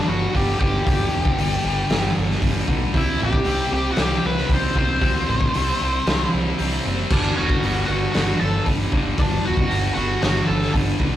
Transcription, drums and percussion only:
0.35 kick medium
0.35 open hi-hat medium
0.61 kick medium
0.87 kick loud
0.87 open hi-hat medium
1.25 kick medium
1.38 open hi-hat medium
1.90 snare loud
1.90 open hi-hat medium
2.31 snare soft
2.42 kick medium
2.42 open hi-hat medium
2.68 kick medium
2.94 kick loud
2.94 open hi-hat medium
3.33 kick medium
3.45 open hi-hat medium
3.96 snare loud
3.96 open hi-hat medium
4.38 snare soft
4.49 kick medium
4.49 open hi-hat medium
4.75 kick medium
5.02 kick loud
5.02 open hi-hat medium
5.41 kick medium
5.54 open hi-hat medium
6.07 snare loud
6.07 open hi-hat medium
6.59 open hi-hat medium
7.10 kick loud
7.10 crash loud
7.49 kick medium
7.63 open hi-hat medium
8.14 snare medium
8.14 open hi-hat medium
8.66 kick medium
8.66 open hi-hat medium
8.92 kick medium
9.18 kick loud
9.18 open hi-hat medium
9.57 kick medium
9.71 open hi-hat medium
10.22 snare loud
10.22 open hi-hat medium
10.62 snare soft
10.74 kick medium
10.74 open hi-hat medium
11.00 kick medium

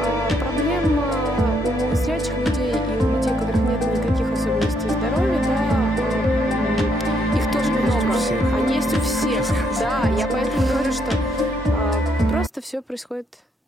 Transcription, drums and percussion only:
0.04 shaker medium
0.30 kick loud
0.30 clap medium
0.30 shaker soft
0.58 shaker medium
0.84 kick loud
0.84 shaker soft
1.12 shaker medium
1.25 shaker soft
1.38 kick loud
1.38 shaker soft
1.65 shaker medium
1.79 shaker soft
1.92 kick loud
2.19 shaker medium
2.46 kick loud
2.46 clap medium
2.46 shaker soft
2.73 shaker medium
3.00 kick loud
3.00 shaker soft
3.27 shaker medium
3.41 shaker soft
3.54 kick loud
3.54 shaker soft
3.82 shaker medium
3.95 shaker soft
4.08 kick loud
4.35 shaker medium
4.62 kick loud
4.62 clap medium
4.62 shaker soft
4.89 shaker medium
5.16 kick loud
5.16 shaker soft
5.43 shaker medium
5.57 shaker soft
5.70 kick loud
5.70 shaker soft
5.97 shaker medium
6.10 shaker soft
6.24 kick loud
6.51 shaker medium
6.78 kick loud
6.78 clap medium
6.78 shaker soft
7.05 shaker medium
7.32 kick loud
7.32 shaker soft
7.59 shaker medium
7.73 shaker soft
7.86 kick loud
7.86 shaker soft
8.13 shaker medium
8.27 shaker soft
8.40 kick loud
8.68 shaker medium
8.95 kick loud
8.95 clap medium
8.95 shaker soft
9.22 shaker medium
9.49 kick loud
9.49 shaker soft
9.77 shaker medium
9.90 shaker soft
10.03 kick loud
10.03 shaker soft
10.31 shaker medium
10.44 shaker soft
10.57 kick loud
10.84 shaker medium
10.98 shaker soft
11.11 kick loud
11.11 clap medium
11.11 shaker soft
11.38 shaker medium
11.65 kick loud
11.65 shaker soft
11.92 shaker medium
12.06 shaker soft
12.19 kick loud
12.19 shaker soft

